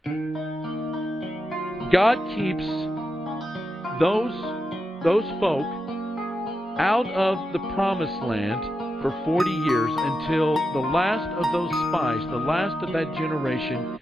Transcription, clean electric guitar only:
X:1
M:4/4
L:1/16
Q:1/4=103
K:D#m
V:1 name="Clean electric guitar"
D,2 D2 A,2 D2 F,2 E2 A,2 D2 | D,2 D2 A,2 C D F,2 E2 A,2 D2 | F,2 C2 A,2 C2 A,2 G2 A,2 C2 | F,2 C2 A,2 C2 A,2 G2 A,2 C2 |
D,2 D2 A,2 D2 F,2 E2 D2 A,2 | D,2 D2 A,2 D2 F,2 E2 D2 A,2 |]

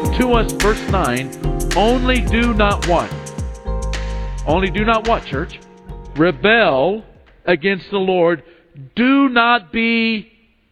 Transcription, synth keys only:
X:1
M:4/4
L:1/8
Q:"Swing 16ths" 1/4=108
K:Eb
V:1 name="Synth keys"
[E,CFG]4- [E,CFG] [E,CFG]3 | [A,GBc]4- [A,GBc] [A,GBc]2 z | [_G,FAB]4- [G,FAB] [G,FAB]3 | [F,EGAB]4- [F,EGAB] [F,EGAB]3 |]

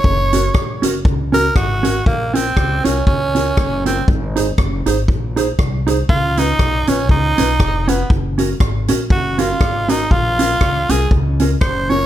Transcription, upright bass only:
X:1
M:4/4
L:1/8
Q:"Swing" 1/4=119
K:Bbm
V:1 name="Upright bass" clef=bass
G,,,2 B,,, G,,, D,,2 A,,,2 | B,,,2 D,, C,, D,,2 G,,,2 | A,,,2 G,,, A,,, B,,,2 C,,2 | D,,2 _C,, B,,, D,, C,, F,,,2 |
G,,,2 A,,, B,,, G,,,2 A,,,2 | B,,,2 D,, C,, D,,2 G,,,2 |]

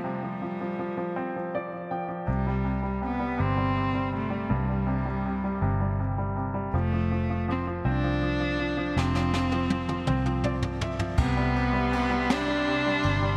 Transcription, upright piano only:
X:1
M:6/8
L:1/16
Q:3/8=54
K:C
V:1 name="Upright piano"
z8 d2 g2 | z12 | z12 | z12 |
z8 d2 e2 | z12 |]
V:2 name="Upright piano" clef=bass
[C,F,C] F, F, F, F, F, C F, F, F, F, F, | C, G, C, G, C, G, C, G, C, G, C, G, | G,, G, C, G, C, G, C, G, C, G, C, G, | F, F, F, F, F, F, C F, F, F, F, F, |
C, F, F, F, F, F, C F, F, F, F, F, | C, G, C, G, C, G, C, G, C, G, C, G, |]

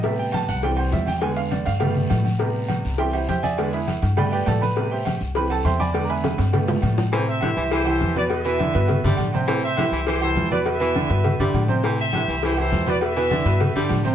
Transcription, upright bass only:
X:1
M:4/4
L:1/8
Q:1/4=203
K:Am
V:1 name="Upright bass" clef=bass
A,,3 C,,3 E,,2- | E,,3 G,,3 A,,2- | A,,3 C,,3 E,,2- | E,,3 G,,3 A,,2- |
A,,3 C,,3 E,,2- | E,,3 G,,3 A,,2- | A,,3 C,,3 E,,2- | E,,3 G,,2 G,, A,,2- |
A,,3 C,,3 E,,2- | E,,3 G,,2 G,, A,,2- | A,,3 C,,3 E,,2- | E,,3 G,,2 G,, A,,2 |]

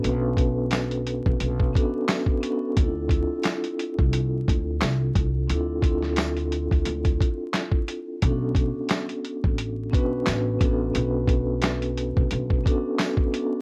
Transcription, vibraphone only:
X:1
M:4/4
L:1/8
Q:"Swing 16ths" 1/4=88
K:Bm
V:1 name="Vibraphone"
[B,CDFB]4 z [B,CDFA]2 [B,CDFA] | [=CDEA] [CDE=FA]4 z3 | [=CDE=FA] [CDEFA]4 z3 | [B,CDFA]4 z [B,CDFB]2 [B,CDFA] |
[B,CDFB]4 z [B,CDFA]2 [B,CDFA] |]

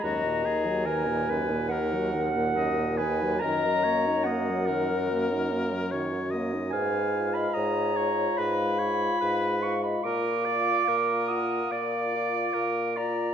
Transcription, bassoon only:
X:1
M:4/4
L:1/8
Q:1/4=72
K:Ebm
V:1 name="Bassoon" clef=bass
E,,8 | G,,8 | A,,2 A,,2 A,,2 A,,2 | B,,2 B,,2 B,,2 B,,2 |]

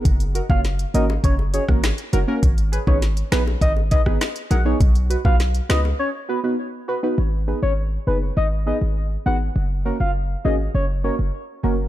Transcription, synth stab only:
X:1
M:4/4
L:1/16
Q:1/4=101
K:G#dor
V:1 name="Synth stab"
z2 [FA] [A,CFc] z2 [A,CFA] z3 [FG] [A,CFA] z2 [FA] [A,CFA] | z2 [GB] [B,DGB] z2 [B,DGB] z3 [GB] [B,DGB] z2 [GA] [B,DGc] | z2 [FB] [B,DFB] z2 [B,DFB] z3 [FB] [B,DFB] z2 [FB] [B,DFB] | z2 [B,DGB] z3 [B,DGB] z3 [B,DGB] z3 [B,DGB] z |
z2 [A,CFA] z3 [A,CFG] z3 [A,CFA] z3 [A,CFA] z |]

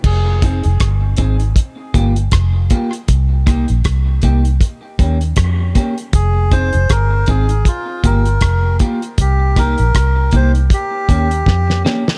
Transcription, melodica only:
X:1
M:4/4
L:1/8
Q:"Swing 16ths" 1/4=79
K:Fm
V:1 name="Melodica"
A z6 z | z8 | A c B A F B2 z | G B2 c G3 z |]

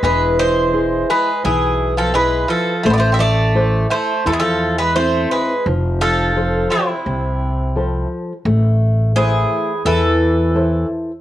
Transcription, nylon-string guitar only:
X:1
M:4/4
L:1/8
Q:1/4=86
K:none
V:1 name="Nylon-string guitar"
E,2 [E^G]2 B,,2 [EB]2 | A,2 [EAc]2 E2 [CE]2 | F,2 [F,Ac]2 C,2 [F,Ac]2 | A,2 [A,Ec]2 E,2 [EAc]2 |]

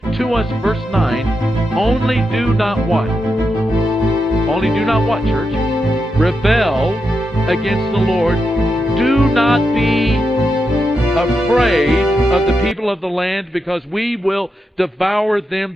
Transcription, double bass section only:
X:1
M:6/8
L:1/16
Q:3/8=66
K:Am
V:1 name="Double bass section" clef=bass
A,,, z A,,, z A,,, z A,,, z A,,, z A,,, z | A,,, z A,,, z A,,, z A,,, z A,,, z A,,, z | A,,,2 A,,,2 A,,,2 A,,,2 A,,,2 A,,,2 | A,,,2 A,,,2 A,,,2 A,,,2 A,,,2 A,,,2 |
A,,,2 A,,,2 A,,,2 A,,,2 A,,,2 A,,,2 | A,,,2 A,,,2 A,,,2 A,,,2 A,,,2 A,,,2 | B,,,2 B,,,2 B,,,2 B,,,2 B,,,2 B,,,2 |]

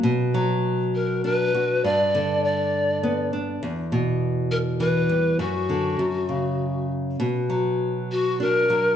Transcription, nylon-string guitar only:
X:1
M:3/4
L:1/8
Q:1/4=100
K:Bm
V:1 name="Nylon-string guitar" clef=bass
B,, F,3 D F | G,, D,3 B, D | E,, B,,3 E, G, | F,, D, F,, C,3 |
B,, F,3 D F, |]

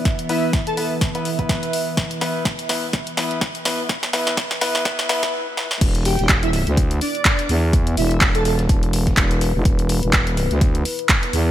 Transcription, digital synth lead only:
X:1
M:4/4
L:1/16
Q:"Swing 16ths" 1/4=125
K:C
V:1 name="Digital synth lead"
z2 E z2 A A z8 z | z16 | z16 | z2 G G z E E z3 D4 z2 |
z2 E z2 A A z8 z | z16 |]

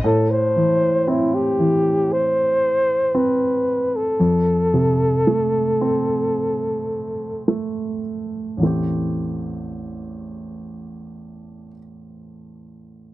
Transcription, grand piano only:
X:1
M:4/4
L:1/8
Q:1/4=54
K:Am
V:1 name="Grand piano" clef=bass
A,, E, C E,3 C2 | F,, C, A, C3 A,2 | [A,,,E,,E,A,CG]8 |]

